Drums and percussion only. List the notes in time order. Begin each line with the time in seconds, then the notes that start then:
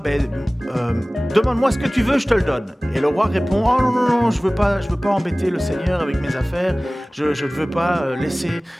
0.06 closed hi-hat
0.19 kick, closed hi-hat, cowbell
0.47 kick, closed hi-hat
0.61 snare, closed hi-hat
0.75 snare, cowbell
1.02 closed hi-hat
1.16 closed hi-hat
1.30 closed hi-hat, cowbell
1.44 kick
1.57 closed hi-hat
1.70 kick, closed hi-hat
1.85 snare, cowbell
1.98 kick, closed hi-hat
2.13 snare, closed hi-hat
2.26 closed hi-hat
2.40 kick, closed hi-hat, cowbell
2.67 closed hi-hat
2.81 snare, closed hi-hat
2.95 snare, cowbell
3.23 closed hi-hat
3.37 closed hi-hat
3.51 kick, closed hi-hat, cowbell
3.66 kick, closed hi-hat
3.79 kick, closed hi-hat
3.93 snare, closed hi-hat
4.06 snare, cowbell
4.21 closed hi-hat
4.34 kick, snare, closed hi-hat
4.49 closed hi-hat
4.62 kick, closed hi-hat, cowbell
4.90 kick, closed hi-hat
5.04 snare, closed hi-hat
5.17 snare, cowbell
5.31 closed hi-hat
5.45 closed hi-hat
5.58 closed hi-hat
5.72 closed hi-hat, cowbell
5.87 kick, closed hi-hat
6.00 closed hi-hat
6.14 kick, snare, closed hi-hat
6.27 snare, cowbell
6.41 kick, closed hi-hat
6.55 snare, closed hi-hat
6.69 closed hi-hat
7.94 snare
8.21 high tom
8.49 mid tom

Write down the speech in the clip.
ben, euh, demande-moi ce que tu veux, je te le donne. Et le roi répond, oh non, non, non, je ne veux, pas, je veux pas embêter le Seigneur avec mes affaires, je ne veux pas euh, laisser,